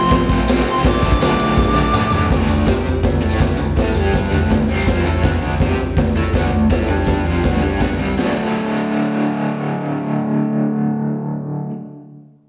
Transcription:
Already playing: overdriven electric guitar F2 C3 F3 A3 C4, lead electric guitar C6
0.11 kick, snare, ride
0.15 lead electric guitar C6
0.29 overdriven electric guitar A3 C4, kick, ride, tambourine
0.33 overdriven electric guitar F3
0.48 overdriven electric guitar C3 F3 A3 C4, snare, ride, tambourine
0.67 overdriven electric guitar F3 A3 C4, ride, tambourine
0.71 lead electric guitar C6
0.84 overdriven electric guitar D3 F#3 A3 D4, lead electric guitar D6, kick, snare, ride, tambourine
1.03 overdriven electric guitar F#3 A3 D4, kick, ride, tambourine
1.12 kick
1.21 overdriven electric guitar D3 F#3 A3 D4, lead electric guitar D6, snare, ride, tambourine
1.40 ride, tambourine
1.57 kick, snare, tambourine
1.75 overdriven electric guitar F#3 A3 D4, tambourine
1.94 overdriven electric guitar D3 F#3 A3 D4, mid tom, tambourine
2.11 overdriven electric guitar A3 D4, floor tom, tambourine
2.16 overdriven electric guitar F#3
2.30 overdriven electric guitar D3 A3 D4, kick, snare, floor tom, crash, tambourine
2.40 tambourine
2.48 floor tom, tambourine
2.59 tambourine
2.66 overdriven electric guitar C4 G4 C5, kick, snare, floor tom, tambourine
2.77 tambourine
2.86 muted overdriven electric guitar stroke, floor tom, tambourine
3.03 overdriven electric guitar D3 A3, kick, snare, floor tom, tambourine
3.22 overdriven electric guitar A3 E4 A4, floor tom
3.31 tambourine
3.40 overdriven electric guitar D3 A3 D4, kick, snare, floor tom, tambourine
3.49 tambourine
3.57 overdriven electric guitar D3 A3, floor tom, tambourine
3.76 overdriven electric guitar A3 E4 A4, kick, snare, floor tom, tambourine
3.85 tambourine
3.94 overdriven electric guitar G3 D4 G4, floor tom, tambourine
4.04 tambourine
4.13 kick, snare, floor tom, tambourine
4.24 tambourine
4.32 overdriven electric guitar D3 A3 D4, floor tom, tambourine
4.42 tambourine
4.50 overdriven electric guitar D3 A3, kick, snare, floor tom, tambourine
4.69 overdriven electric guitar C3 G3 C4, floor tom
4.78 tambourine
4.87 overdriven electric guitar F3 C4 F4, kick, snare, floor tom, tambourine
4.96 tambourine
5.05 overdriven electric guitar A3 E4 A4, floor tom, tambourine
5.24 overdriven electric guitar D3 A3 D4, kick, snare, floor tom
5.42 floor tom
5.60 overdriven electric guitar C4 G4 C5, kick, snare, floor tom
5.79 muted overdriven electric guitar stroke, floor tom
5.97 overdriven electric guitar D3 A3, kick, snare, floor tom
6.15 overdriven electric guitar A3 E4 A4, floor tom
6.33 overdriven electric guitar D3 A3 D4, kick, snare, floor tom
6.52 overdriven electric guitar D3 A3, floor tom
6.70 overdriven electric guitar A3 E4 A4, kick, snare, floor tom
6.89 overdriven electric guitar G3 D4 G4, floor tom
7.07 kick, snare, floor tom
7.26 overdriven electric guitar F3 C4 F4, floor tom
7.44 overdriven electric guitar D3 A3 D4, kick, snare, floor tom
7.62 overdriven electric guitar G3 D4 G4, floor tom
7.80 overdriven electric guitar D3 A3 D4, kick, snare, floor tom
7.99 overdriven electric guitar C3 G3 C4, floor tom
8.17 overdriven electric guitar D3 F#3 A3 D4, snare, crash

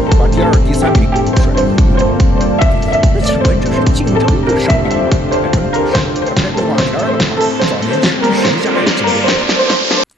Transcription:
Already playing: ambient pad A2 E3 C4 A4, analog synth pad A3 D4 G4 C5
0.04 analog synth pad E5
0.12 violin section A4, kick, closed hi-hat
0.32 closed hi-hat
0.43 violin section A4
0.53 kick, closed hi-hat
0.74 closed hi-hat
0.85 violin section G4
0.95 ambient pad G2 D3 A#3, analog synth pad G3, kick, closed hi-hat
1.12 analog synth pad C4, violin section G4, closed hi-hat
1.17 analog synth pad F4
1.27 closed hi-hat
1.35 analog synth pad A#3, violin section C5, kick, closed hi-hat
1.57 violin section C5, closed hi-hat
1.70 analog synth pad D5
1.78 kick, closed hi-hat
1.99 violin section C5, closed hi-hat
2.20 kick, closed hi-hat
2.41 violin section C5, closed hi-hat
2.62 ambient pad A2 E3 C4, analog synth pad A3, violin section E5, kick, closed hi-hat
2.82 analog synth pad D4, closed hi-hat
2.93 violin section E5, closed hi-hat
3.03 analog synth pad C5, kick, closed hi-hat
3.08 analog synth pad G4
3.24 violin section D5, closed hi-hat
3.37 analog synth pad E5
3.45 violin section C5, kick, closed hi-hat
3.66 closed hi-hat
3.77 violin section C5
3.87 kick, closed hi-hat
4.07 closed hi-hat
4.18 violin section A4
4.28 ambient pad D2 D3 F4, kick, closed hi-hat
4.49 violin section A#4, closed hi-hat
4.60 closed hi-hat
4.70 violin section E5, kick, closed hi-hat
4.91 violin section E5, closed hi-hat
5.04 analog synth pad F5
5.12 kick, closed hi-hat
5.32 violin section C5, closed hi-hat
5.53 kick, closed hi-hat
5.74 violin section A#4, closed hi-hat
5.95 ambient pad A2 E3 C4 A4, analog synth pad A3, violin section C5, kick, snare, closed hi-hat, riser
6.14 analog synth pad E5, closed hi-hat
6.27 violin section C5, closed hi-hat
6.37 kick, snare, closed hi-hat
6.57 violin section A4, closed hi-hat
6.78 violin section C5, kick, snare, closed hi-hat
6.99 closed hi-hat
7.10 violin section C5
7.20 kick, snare, closed hi-hat
7.41 violin section A4, open hi-hat
7.61 ambient pad G2 D3 A#3, analog synth pad G3, violin section C5, kick, snare, closed hi-hat
7.67 analog synth pad C4
7.82 analog synth pad A#3 F4, closed hi-hat
7.88 analog synth pad D5
7.93 violin section C5, closed hi-hat
8.03 kick, snare, closed hi-hat
8.24 violin section A#4, closed hi-hat
8.45 violin section C5, kick, snare, closed hi-hat
8.66 closed hi-hat
8.77 violin section C5
8.87 kick, snare, closed hi-hat
9.07 violin section A#4, open hi-hat
9.28 ambient pad A2 E3 C4 A4, analog synth pad A3, violin section C5, kick, snare, closed hi-hat
9.39 analog synth pad D4
9.49 snare, closed hi-hat
9.60 analog synth pad G4, violin section C5, closed hi-hat
9.70 violin section C5, kick, snare, closed hi-hat
9.78 analog synth pad C5
9.91 snare, closed hi-hat

